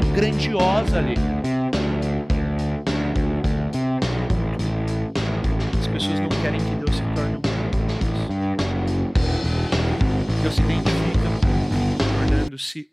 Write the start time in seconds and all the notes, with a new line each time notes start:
0.02 D2, kick, closed hi-hat
0.32 closed hi-hat
0.59 D2, snare, closed hi-hat
0.87 D2, kick, closed hi-hat
1.16 D2, kick, closed hi-hat
1.44 C3, closed hi-hat
1.73 D2, snare, closed hi-hat
2.02 closed hi-hat
2.29 D2, kick, closed hi-hat
2.58 closed hi-hat
2.86 D2, snare, closed hi-hat
3.15 D2, kick, closed hi-hat
3.44 D2, kick, closed hi-hat
3.73 C3, closed hi-hat
4.02 B1, snare, closed hi-hat
4.30 A1, kick, closed hi-hat
4.59 A1, closed hi-hat
4.87 closed hi-hat
5.15 A1, snare, closed hi-hat
5.44 A1, kick, closed hi-hat
5.59 snare
5.73 A1, kick, closed hi-hat
6.02 G2, closed hi-hat
6.30 A1, snare, closed hi-hat
6.59 closed hi-hat
6.87 A1, kick, closed hi-hat
7.16 closed hi-hat
7.44 A1, snare, closed hi-hat
7.72 A1, kick, closed hi-hat
7.88 snare
8.01 A1, kick, closed hi-hat
8.29 G2, closed hi-hat
8.59 F#1, snare, closed hi-hat
8.87 closed hi-hat
9.15 E1, kick, crash
9.44 E1, open hi-hat
9.72 E1, snare, open hi-hat
10.01 G#1, kick, open hi-hat
10.29 A1, open hi-hat
10.58 A1, kick, open hi-hat
10.85 A1, snare, open hi-hat
11.15 A1, kick, open hi-hat
11.42 G1, kick, open hi-hat
11.71 G1, open hi-hat
12.00 G#1, snare, open hi-hat
12.28 kick, open hi-hat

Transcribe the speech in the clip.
grandiosa ali. Contudo, as pessoas não querem que Deus se torne humano como nós. Deus se identifica com o mundo, tornando-se